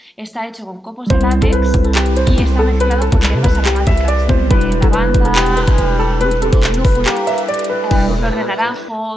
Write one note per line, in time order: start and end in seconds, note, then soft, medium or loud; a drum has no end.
1.07 1.41 C2 loud
1.07 4.23 G3 medium
1.07 4.25 C4 medium
1.07 1.40 C5 loud
1.07 kick loud
1.07 closed hi-hat medium
1.13 4.27 E4 medium
1.21 closed hi-hat medium
1.31 closed hi-hat medium
1.42 1.73 C2 loud
1.42 1.51 A4 medium
1.42 kick medium
1.42 closed hi-hat medium
1.52 1.82 B4 medium
1.52 closed hi-hat medium
1.74 2.25 C2 loud
1.74 kick medium
1.74 closed hi-hat medium
1.84 1.93 A4 medium
1.84 closed hi-hat medium
1.95 2.12 G4 medium
1.95 clap loud
1.95 closed hi-hat medium
2.06 closed hi-hat medium
2.16 2.57 C5 medium
2.16 closed hi-hat medium
2.27 2.37 C2 loud
2.27 kick medium
2.27 closed hi-hat medium
2.38 3.09 C2 loud
2.38 closed hi-hat medium
2.59 2.76 A4 medium
2.80 2.97 B4 loud
2.80 closed hi-hat medium
2.91 closed hi-hat medium
3.02 3.42 A4 medium
3.02 closed hi-hat medium
3.12 3.35 C2 loud
3.12 kick loud
3.12 closed hi-hat medium
3.23 clap medium
3.23 closed hi-hat medium
3.33 3.44 C3 loud
3.44 3.85 C2 loud
3.44 3.61 B4 medium
3.44 kick medium
3.44 closed hi-hat medium
3.55 closed hi-hat medium
3.65 3.82 G4 medium
3.65 clap loud
3.65 closed hi-hat medium
3.76 closed hi-hat medium
3.87 4.28 C2 loud
3.87 4.04 E5 medium
3.87 kick loud
3.87 closed hi-hat medium
3.97 closed hi-hat medium
4.08 4.25 D5 medium
4.08 closed hi-hat medium
4.28 4.50 C2 loud
4.28 4.50 B3 medium
4.28 4.51 C4 soft
4.28 4.52 E4 medium
4.28 4.46 C5 medium
4.28 kick loud
4.47 4.81 E1 loud
4.47 7.85 G3 medium
4.47 7.87 D4 medium
4.47 4.80 B4 loud
4.47 kick loud
4.47 closed hi-hat medium
4.54 7.89 E4 medium
4.61 closed hi-hat medium
4.72 closed hi-hat loud
4.82 5.05 E1 loud
4.82 4.91 A4 medium
4.82 kick medium
4.82 closed hi-hat medium
4.93 5.23 B4 medium
4.93 closed hi-hat medium
5.04 5.14 F#1 loud
5.14 5.65 E1 loud
5.14 kick medium
5.14 closed hi-hat medium
5.25 5.33 A4 medium
5.25 closed hi-hat medium
5.36 5.53 G4 medium
5.36 clap loud
5.36 closed hi-hat medium
5.46 closed hi-hat medium
5.57 5.97 B4 medium
5.57 closed hi-hat medium
5.67 5.78 E1 loud
5.67 kick medium
5.67 closed hi-hat medium
5.78 6.50 E1 loud
5.78 closed hi-hat medium
5.99 6.16 A4 medium
6.21 6.38 B4 loud
6.21 closed hi-hat medium
6.31 closed hi-hat medium
6.42 6.82 A4 medium
6.42 closed hi-hat medium
6.53 6.83 E1 loud
6.53 kick medium
6.53 closed hi-hat medium
6.63 clap medium
6.63 closed hi-hat medium
6.74 closed hi-hat medium
6.85 7.05 E1 loud
6.85 7.02 B4 medium
6.85 kick medium
6.85 open hi-hat medium
6.95 closed hi-hat medium
7.06 7.23 G4 medium
7.06 clap loud
7.06 closed hi-hat medium
7.16 closed hi-hat medium
7.27 7.44 E5 medium
7.27 closed hi-hat medium
7.38 closed hi-hat medium
7.48 7.65 D5 medium
7.48 closed hi-hat soft
7.54 closed hi-hat medium
7.59 closed hi-hat medium
7.64 closed hi-hat medium
7.69 7.87 B4 medium
7.91 8.31 E1 loud
7.91 8.11 G3 medium
7.91 8.11 D4 medium
7.91 8.11 E4 medium
7.91 8.11 B4 medium
7.91 kick loud
7.91 crash medium